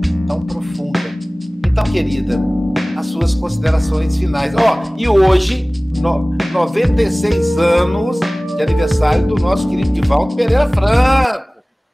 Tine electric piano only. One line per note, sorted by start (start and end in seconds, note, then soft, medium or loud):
0.00 1.03 F3 medium
0.00 1.04 G3 medium
0.00 1.04 A#3 medium
0.00 1.05 D4 medium
1.82 2.20 F#3 medium
1.82 2.21 A3 medium
1.82 2.22 B3 medium
1.87 2.23 D4 medium
2.28 3.31 F#3 medium
2.28 3.32 A3 medium
2.28 3.33 B3 medium
2.34 3.34 D4 medium
3.63 5.00 E3 medium
3.63 5.01 G3 medium
3.63 5.02 B3 medium
3.69 5.03 D4 medium
5.92 6.84 E3 medium
5.92 6.84 G3 medium
5.92 6.85 B3 medium
5.97 6.86 D4 medium
6.83 8.30 F3 medium
6.83 8.31 G3 medium
6.83 8.32 A#3 medium
6.89 8.33 D4 medium
9.11 9.49 F#3 medium
9.11 9.49 A3 medium
9.11 9.50 B3 medium
9.16 9.51 D4 medium
9.53 10.58 F#3 medium
9.53 10.58 A3 medium
9.53 10.59 B3 medium
9.59 10.60 D4 medium
10.88 11.25 E3 medium
10.88 11.25 G3 medium
10.88 11.25 B3 medium
10.94 11.25 D4 medium